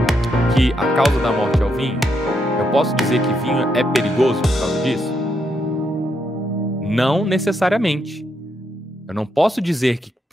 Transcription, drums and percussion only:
0.09 finger snap, kick
0.57 kick
1.05 finger snap, kick
1.54 kick
2.02 finger snap, kick
2.99 finger snap
3.96 finger snap
4.44 kick, crash

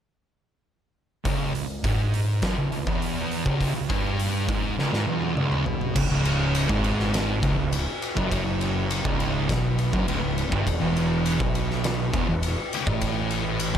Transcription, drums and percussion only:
1.25 kick, open hi-hat
1.55 open hi-hat
1.84 kick, open hi-hat
2.14 open hi-hat
2.42 kick, snare, open hi-hat
2.72 open hi-hat
2.87 kick
3.02 open hi-hat
3.31 open hi-hat
3.46 kick
3.61 kick, open hi-hat
3.90 kick, open hi-hat
4.19 open hi-hat
4.49 kick, open hi-hat
4.79 snare
4.94 snare
5.07 high tom
5.22 high tom
5.37 mid tom
5.52 mid tom
5.66 floor tom
5.81 floor tom
5.96 kick, crash
6.25 ride
6.55 ride
6.69 kick
6.84 ride
7.00 snare
7.14 snare, ride
7.43 kick, ride
7.73 ride
8.02 ride
8.17 kick
8.32 kick, ride
8.61 ride
8.91 ride
9.05 kick
9.20 ride
9.49 kick, snare, ride
9.79 ride
9.93 kick
10.08 ride
10.38 ride
10.52 kick
10.67 kick, ride
10.96 ride
11.26 ride
11.40 kick
11.55 ride
11.71 snare
11.84 snare, ride
12.14 kick, ride
12.43 ride
12.73 ride
12.87 kick
13.02 kick, ride
13.31 ride
13.60 ride

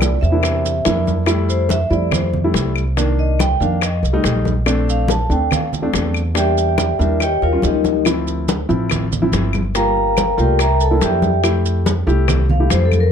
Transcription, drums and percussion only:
0.01 high bongo, high conga, claves, maracas
0.22 high bongo, high conga, maracas
0.43 high bongo, high conga, claves, maracas
0.65 high bongo, high conga, maracas
0.85 high bongo, low bongo, high conga, maracas
1.05 high bongo, high conga, maracas
1.26 high bongo, high conga, claves, maracas
1.49 high conga, maracas
1.69 high bongo, high conga, maracas
1.91 high conga, maracas
2.11 high bongo, high conga, low conga, claves, maracas
2.34 high conga, low conga
2.54 high bongo, low bongo, high conga, maracas
2.76 claves, maracas
2.97 high bongo, high conga, maracas
3.19 high conga
3.39 high bongo, high conga, claves, maracas
3.61 high bongo, high conga, maracas
3.81 high bongo, high conga, claves, maracas
4.03 high bongo, high conga, maracas
4.24 high bongo, low bongo, high conga, maracas
4.45 high bongo, high conga, maracas
4.66 high bongo, claves, maracas
4.88 high conga, maracas
5.08 high bongo, high conga, maracas
5.30 high conga, maracas
5.51 high bongo, high conga, low conga, claves, maracas
5.73 high conga, low conga, maracas
5.93 high bongo, low bongo, high conga, maracas
6.14 claves, maracas
6.35 high bongo, high conga, maracas
6.57 high conga, maracas
6.78 high bongo, high conga, claves, maracas
6.99 high bongo, high conga, maracas
7.20 high bongo, high conga, claves, maracas
7.42 low bongo, high conga
7.62 low bongo, high conga, maracas
7.84 low bongo, high conga, maracas
8.05 high bongo, claves, maracas
8.28 high conga, maracas
8.49 high bongo, high conga, maracas
8.70 high conga, maracas
8.90 high bongo, high conga, low conga, claves, maracas
9.12 high conga, low conga, maracas
9.33 high bongo, low bongo, high conga, maracas
9.53 high conga, claves, maracas
9.75 high bongo, high conga, maracas
9.97 high conga
10.17 high bongo, high conga, claves, maracas
10.38 high bongo, high conga, maracas
10.59 high bongo, high conga, claves, maracas
10.80 high bongo, high conga, maracas
11.01 high bongo, low bongo, high conga, maracas
11.22 high bongo, high conga, maracas
11.44 high bongo, high conga, claves, maracas
11.65 high conga, maracas
11.86 high bongo, high conga, maracas
12.08 high conga, maracas
12.28 high bongo, high conga, low conga, claves, maracas
12.50 high conga, low conga
12.70 high bongo, low bongo, high conga, maracas
12.92 high conga, claves, maracas

